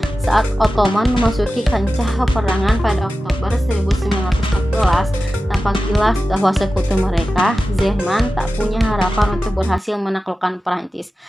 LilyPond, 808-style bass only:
\new Staff \with { instrumentName = "808-style bass" } { \clef bass \time 4/4 \key g \minor \tempo 4 = 147 g,,8 g,,8. f,,16 g,,8 r8 g,,8 g,,8 r8 | c,4. c,4 c,8. c8. | c,8 c,8 ees,8 c,4 c,8 c,8 bes,,16 c,16 | g,,4 d16 g,,16 g,,4 g,,4 r8 |
g,,8 g,,8. f,,16 g,,8 r8 g,,8 g,,8 r8 | ees,,4. ees,,4 ees,,8. ees,8. | }